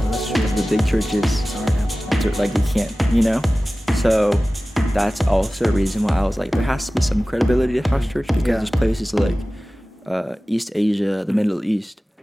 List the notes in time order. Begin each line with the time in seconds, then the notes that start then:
Already playing: D3 A3 B3 F#4
0.02 closed hi-hat, shaker
0.13 open hi-hat, shaker
0.24 closed hi-hat, shaker
0.35 kick, snare, closed hi-hat, shaker
0.46 closed hi-hat, shaker
0.57 open hi-hat, shaker
0.68 closed hi-hat, shaker
0.79 kick, closed hi-hat, shaker
0.89 closed hi-hat, shaker
1.01 open hi-hat, shaker
1.12 closed hi-hat, shaker
1.23 kick, snare, closed hi-hat, shaker
1.34 closed hi-hat, shaker
1.45 open hi-hat, shaker
1.56 closed hi-hat, shaker
1.67 kick, closed hi-hat, shaker
1.78 closed hi-hat, shaker
1.89 open hi-hat, shaker
2.00 closed hi-hat, shaker
2.12 kick, snare, closed hi-hat, shaker
2.22 closed hi-hat, shaker
2.34 open hi-hat, shaker
2.45 closed hi-hat, shaker
2.55 kick, closed hi-hat, shaker
2.67 closed hi-hat, shaker
2.78 closed hi-hat, shaker
2.89 closed hi-hat, shaker
3.00 kick, snare, shaker
3.11 closed hi-hat, shaker
3.22 closed hi-hat, shaker
3.33 closed hi-hat, shaker
3.44 kick, closed hi-hat, shaker
3.55 closed hi-hat, shaker
3.66 closed hi-hat, shaker
3.77 closed hi-hat, shaker
3.87 kick, snare, shaker
3.98 closed hi-hat, shaker
4.10 closed hi-hat, shaker
4.21 closed hi-hat, shaker
4.32 kick, closed hi-hat, shaker
4.43 closed hi-hat, shaker
4.54 closed hi-hat, shaker
4.65 closed hi-hat, shaker
4.76 kick, snare, shaker
4.88 closed hi-hat, shaker
4.99 closed hi-hat, shaker
5.09 closed hi-hat, shaker
5.20 kick, shaker
5.32 closed hi-hat, shaker
5.42 closed hi-hat, shaker
5.53 closed hi-hat, shaker
5.64 kick, snare, shaker
5.75 closed hi-hat, shaker
5.86 closed hi-hat, shaker
5.98 closed hi-hat, shaker
6.09 kick
6.20 closed hi-hat
6.31 closed hi-hat
6.42 closed hi-hat
6.53 kick, snare
6.64 closed hi-hat
6.75 closed hi-hat
6.86 closed hi-hat
6.97 kick
7.08 closed hi-hat
7.19 closed hi-hat
7.30 closed hi-hat
7.41 kick, snare
7.63 closed hi-hat
7.74 closed hi-hat
7.85 kick
8.07 closed hi-hat
8.18 closed hi-hat
8.29 kick, snare
8.51 closed hi-hat
8.62 closed hi-hat
8.73 kick, snare
8.95 closed hi-hat
9.07 closed hi-hat
9.17 kick, snare
9.40 closed hi-hat
9.51 closed hi-hat